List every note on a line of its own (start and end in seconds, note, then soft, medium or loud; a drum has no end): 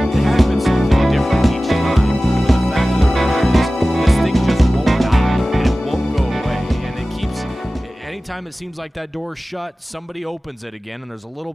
0.00 0.79 A3 loud
0.00 0.65 C#4 medium
0.00 5.08 C#4 medium
0.00 0.54 E4 medium
0.00 0.94 F4 medium
0.00 0.41 F#4 loud
0.00 0.88 F#5 medium
0.00 0.88 A5 medium
0.00 0.88 D6 medium
0.00 muted clean electric guitar stroke soft
0.12 0.32 C#2 loud
0.12 muted clean electric guitar stroke soft
0.12 open hi-hat medium
0.27 0.39 D4 soft
0.27 0.39 F#4 medium
0.27 0.38 C#5 medium
0.39 0.58 C#2 loud
0.39 0.53 F#4 medium
0.39 0.53 B4 medium
0.39 kick loud
0.39 snare loud
0.39 closed hi-hat medium
0.52 0.65 E4 medium
0.52 0.65 A4 medium
0.52 muted clean electric guitar stroke soft
0.65 0.84 B1 loud
0.65 0.79 C#4 medium
0.65 0.82 D4 medium
0.65 0.79 F#4 medium
0.65 0.78 C#5 medium
0.65 open hi-hat medium
0.78 1.04 A3 medium
0.78 1.04 D4 medium
0.78 muted clean electric guitar stroke soft
0.91 1.20 C#2 loud
0.91 1.12 B3 loud
0.91 1.13 C#4 medium
0.91 1.12 E4 medium
0.91 1.13 E4 medium
0.91 1.13 G4 loud
0.91 1.05 B4 loud
0.91 1.04 C#5 loud
0.91 5.08 G5 medium
0.91 5.08 B5 medium
0.91 5.08 E6 loud
0.91 kick loud
0.91 closed hi-hat medium
1.05 muted clean electric guitar stroke soft
1.16 2.00 B3 medium
1.16 2.01 C#4 medium
1.16 2.01 E4 medium
1.16 2.01 G4 medium
1.16 muted clean electric guitar stroke soft
1.16 open hi-hat medium
1.31 1.51 B1 medium
1.31 1.43 E4 medium
1.31 1.42 B4 medium
1.31 1.43 C#5 medium
1.44 kick loud
1.44 snare loud
1.44 closed hi-hat medium
1.57 muted clean electric guitar stroke medium
1.69 1.89 E2 medium
1.69 1.83 E4 medium
1.69 1.82 B4 medium
1.69 1.82 C#5 medium
1.69 open hi-hat medium
1.83 1.95 E4 medium
1.83 1.95 B4 medium
1.83 1.95 C#5 medium
1.96 2.15 C#2 loud
1.96 kick loud
1.96 closed hi-hat medium
2.10 muted clean electric guitar stroke medium
2.22 2.42 B1 loud
2.22 open hi-hat medium
2.37 muted clean electric guitar stroke soft
2.49 2.68 B1 loud
2.49 muted clean electric guitar stroke medium
2.49 kick loud
2.49 snare loud
2.49 closed hi-hat medium
2.63 muted clean electric guitar stroke medium
2.76 3.02 B1 loud
2.76 2.92 E4 medium
2.76 2.88 B4 medium
2.76 2.88 C#5 medium
2.76 open hi-hat medium
2.89 muted clean electric guitar stroke soft
3.01 3.30 C#2 loud
3.01 3.23 B3 medium
3.01 3.23 C#4 medium
3.01 3.23 E4 medium
3.01 3.23 G4 loud
3.01 muted clean electric guitar stroke soft
3.01 kick loud
3.01 closed hi-hat medium
3.16 3.27 E4 medium
3.16 3.27 B4 medium
3.16 3.28 C#5 medium
3.27 4.11 B3 medium
3.27 4.11 C#4 medium
3.27 4.11 E4 medium
3.27 3.41 E4 medium
3.27 4.12 G4 loud
3.27 3.41 B4 medium
3.27 3.41 C#5 medium
3.27 open hi-hat medium
3.42 3.61 B1 medium
3.42 muted clean electric guitar stroke medium
3.53 3.74 E4 medium
3.53 3.67 B4 medium
3.53 3.67 C#5 medium
3.53 kick loud
3.53 snare loud
3.53 closed hi-hat medium
3.80 4.00 E2 loud
3.80 muted clean electric guitar stroke soft
3.80 open hi-hat medium
3.94 4.06 E4 medium
3.94 4.07 B4 soft
3.94 4.06 C#5 medium
4.07 4.26 C#2 loud
4.07 4.23 E4 loud
4.07 4.21 B4 medium
4.07 4.20 C#5 loud
4.07 kick loud
4.07 snare medium
4.21 muted clean electric guitar stroke medium
4.34 4.52 B1 loud
4.34 muted clean electric guitar stroke soft
4.34 snare medium
4.48 4.60 E4 soft
4.48 4.60 B4 medium
4.48 4.59 C#5 medium
4.48 snare medium
4.60 4.78 B1 loud
4.60 kick loud
4.60 snare medium
4.74 muted clean electric guitar stroke medium
4.86 5.05 A1 medium
4.86 5.07 E4 medium
4.86 5.00 B4 medium
4.86 4.99 C#5 medium
4.86 snare loud
5.00 muted clean electric guitar stroke soft
5.00 snare loud
5.12 5.41 B1 loud
5.12 5.33 A3 medium
5.12 5.34 C#4 medium
5.12 5.34 D4 medium
5.12 5.37 F#4 medium
5.12 5.34 F#4 loud
5.12 5.37 A4 loud
5.12 9.29 B4 medium
5.12 5.37 D5 loud
5.12 9.29 F#5 medium
5.12 9.29 A5 medium
5.12 9.29 D6 medium
5.12 kick loud
5.12 closed hi-hat medium
5.38 6.22 A3 medium
5.38 6.22 C#4 medium
5.38 6.22 D4 medium
5.38 6.22 A4 loud
5.38 muted clean electric guitar stroke soft
5.38 open hi-hat medium
5.52 5.72 A1 medium
5.52 5.65 F#4 soft
5.52 5.64 A4 medium
5.52 5.64 D5 medium
5.65 kick loud
5.65 snare loud
5.65 closed hi-hat medium
5.79 muted clean electric guitar stroke soft
5.91 6.11 D2 medium
5.91 open hi-hat medium
6.04 muted clean electric guitar stroke soft
6.17 6.36 B1 loud
6.17 muted clean electric guitar stroke soft
6.17 kick loud
6.17 closed hi-hat medium
6.31 6.42 F#4 medium
6.31 6.42 A4 medium
6.31 6.43 D5 medium
6.43 6.63 F#1 loud
6.43 7.07 A3 medium
6.43 7.07 C#4 medium
6.43 7.07 D4 medium
6.43 7.07 F#4 medium
6.43 6.57 A4 medium
6.43 6.56 D5 medium
6.43 open hi-hat medium
6.57 muted clean electric guitar stroke soft
6.70 6.89 F#1 loud
6.70 muted clean electric guitar stroke soft
6.70 kick loud
6.70 snare loud
6.70 closed hi-hat medium
6.84 6.95 F#4 medium
6.84 6.95 A4 medium
6.84 6.96 D5 medium
6.96 7.16 A1 loud
6.96 muted clean electric guitar stroke soft
6.96 open hi-hat medium
7.10 muted clean electric guitar stroke soft
7.23 7.51 B1 medium
7.23 7.44 A3 medium
7.23 7.44 C#4 medium
7.23 7.44 D4 medium
7.23 7.45 F#4 loud
7.23 muted clean electric guitar stroke soft
7.23 kick loud
7.23 closed hi-hat medium
7.36 7.48 F#4 medium
7.36 7.49 A4 medium
7.36 7.49 D5 medium
7.49 8.32 A3 medium
7.49 8.32 C#4 medium
7.49 8.33 D4 medium
7.49 7.56 F4 medium
7.49 7.62 F#4 medium
7.49 7.62 A4 medium
7.49 7.61 D5 medium
7.49 open hi-hat medium
7.56 8.36 F#4 loud
7.62 7.82 A1 medium
7.62 muted clean electric guitar stroke soft
7.75 kick loud
7.75 snare loud
7.75 closed hi-hat medium
7.89 muted clean electric guitar stroke soft
8.00 8.21 D2 medium
8.00 8.17 F#4 medium
8.00 8.14 A4 medium
8.00 8.14 D5 medium
8.00 open hi-hat medium
8.15 muted clean electric guitar stroke soft
8.27 8.46 B1 loud
8.27 kick loud
8.27 closed hi-hat medium
8.42 muted clean electric guitar stroke medium
8.53 8.73 F#1 loud
8.53 9.17 A3 medium
8.53 9.17 C#4 medium
8.53 9.18 D4 medium
8.53 8.74 F#4 loud
8.53 9.18 F#4 medium
8.53 8.67 A4 loud
8.53 8.66 D5 medium
8.53 open hi-hat medium
8.67 muted clean electric guitar stroke soft
8.80 8.99 F#1 loud
8.80 muted clean electric guitar stroke soft
8.80 kick loud
8.80 snare loud
8.80 closed hi-hat medium
8.93 muted clean electric guitar stroke medium
9.05 9.26 A1 medium
9.05 9.20 F#4 medium
9.05 9.19 A4 medium
9.05 9.19 D5 medium
9.20 9.32 F#4 medium
9.20 9.32 A4 medium
9.20 9.32 D5 medium